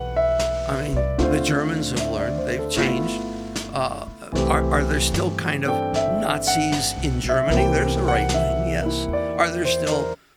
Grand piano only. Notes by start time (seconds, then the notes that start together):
Already playing: E3 A3 B3 G4 B4 F#5
0.16 E5
0.96 D5
1.18 D3 A3 C4 F4
1.23 C5
1.99 E5
2.19 D5
2.38 C5
2.59 A4
2.76 A3 B3 E4 F4
4.32 E3 A3 C4
4.37 G4
5.65 C4 D4 A4 G5
5.96 E5
6.47 F#5
7.29 E5
7.47 E3
7.51 A#3 C4
7.57 G4 G5
8.08 F#5
8.34 E5
8.82 A#3 E4
9.13 D5
9.65 C5
9.92 A#4